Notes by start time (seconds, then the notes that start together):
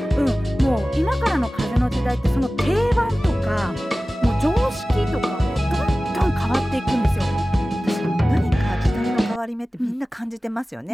Already playing: F#3 C#4 E4 F#4 D#5 E6
0.00 G#4
0.10 G#3 C#4 F#4 B4, kick, closed hi-hat, muted conga
0.27 G#1, muted clean electric guitar stroke, closed hi-hat
0.45 muted clean electric guitar stroke, closed hi-hat
0.59 C#2 G#3 C#4 F4 A#4 B4 C#5 C#6, kick, closed hi-hat, muted conga, low conga
0.67 B4
0.77 closed hi-hat, muted conga
0.92 C#2, closed hi-hat
1.11 muted clean electric guitar stroke, closed hi-hat
1.26 cross-stick, closed hi-hat
1.43 muted clean electric guitar stroke, closed hi-hat, muted conga
1.58 G#3 C#4 F4 B4, muted fingered electric bass stroke, closed hi-hat, high conga, low conga
1.76 A#1, muted clean electric guitar stroke, kick, closed hi-hat
1.91 B1 G#3 C#4 F4 B4, closed hi-hat, muted conga, high conga
2.09 muted clean electric guitar stroke, closed hi-hat, muted conga
2.24 B1 G#3 C#4 F4 B4, kick, closed hi-hat, high conga
2.42 muted clean electric guitar stroke, closed hi-hat, high conga
2.57 G1 G3 B3 F4 G#4 D5 D6, muted clean electric guitar stroke, cross-stick, closed hi-hat
2.65 A4
2.75 F4 F5, muted clean electric guitar stroke, closed hi-hat, muted conga
2.84 G4 G5
2.90 A3 D4 F4 A4 B4 A5, kick, closed hi-hat
3.00 B4 B5
3.09 G1 C#5 C#6, muted clean electric guitar stroke, closed hi-hat
3.17 D5 D6
3.23 F#1 F#3 G#3 B3 C#4 E4 G#4 B4 C#5 E5 E6, kick, closed hi-hat, low conga
3.42 closed hi-hat, muted conga
3.57 muted clean electric guitar stroke, closed hi-hat
3.75 G#3 C#4 E4 B4, muted fingered electric bass stroke, closed hi-hat
3.91 E5, cross-stick, closed hi-hat
4.08 muted clean electric guitar stroke, muted fingered electric bass stroke, closed hi-hat
4.23 G#1 G#3 C#4 E4 B4 G#5, kick, closed hi-hat, high conga, low conga
4.41 muted clean electric guitar stroke, closed hi-hat
4.56 G#3 C#4 E4 B4, kick, closed hi-hat, muted conga, high conga
4.74 muted clean electric guitar stroke, muted fingered electric bass stroke, closed hi-hat
4.88 G#1 F#3 G#3 B3 C#4 E4 G#4 B4 F#5, kick, closed hi-hat, high conga
5.07 closed hi-hat, high conga
5.21 F#3 B3 E4 A#4, muted clean electric guitar stroke, cross-stick, closed hi-hat, muted conga
5.40 G#3 C#4 E4 B4, kick, closed hi-hat, muted conga
5.55 C#2 G#5, muted clean electric guitar stroke, closed hi-hat
5.73 muted clean electric guitar stroke, closed hi-hat
5.87 F#3 G#3 B3 C#4 E4 G#4 B4, kick, closed hi-hat, muted conga, low conga
6.05 closed hi-hat, muted conga, high conga
6.21 F#1, kick, closed hi-hat
6.39 muted clean electric guitar stroke, closed hi-hat
6.54 cross-stick, closed hi-hat, muted conga
6.72 muted clean electric guitar stroke, closed hi-hat, muted conga
6.87 G#3 C#4 E4 B4, muted fingered electric bass stroke, closed hi-hat, high conga, low conga
7.05 F#1, muted clean electric guitar stroke, kick, closed hi-hat
7.20 G#3 C#4 E4 B4, closed hi-hat, muted conga, high conga
7.38 muted clean electric guitar stroke, closed hi-hat, muted conga
7.53 F#3 G#3 B3 C#4 E4 G#4 B4, kick, closed hi-hat, high conga
7.70 muted clean electric guitar stroke, closed hi-hat, high conga
7.86 F#3 B3 E4 G#4 G#5, muted clean electric guitar stroke, snare
8.04 muted clean electric guitar stroke, high tom, muted conga
8.19 D#2 G#3 C#4 E4 B4 F#5, mid tom
8.37 muted clean electric guitar stroke, floor tom
8.52 G#1 F#3 G#3 B3 D#4 F#4 A#4 D#5 G#5 A#5, kick, crash, muted conga, low conga
8.70 muted clean electric guitar stroke, muted conga
8.84 G#3 B3 F#4 A#4 F#5, muted clean electric guitar stroke, kick, closed hi-hat
9.03 F#3 B3 D#4 A#4, closed hi-hat
9.18 F#3 B3 D#4 A#4, muted fingered electric bass stroke, snare, closed hi-hat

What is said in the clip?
うん。もう今からの風の時代ってその定番とか、もう常識とかもどんどん変わっていくんですよ。確かにもう何か時代の変わり目ってみんな感じてますよね。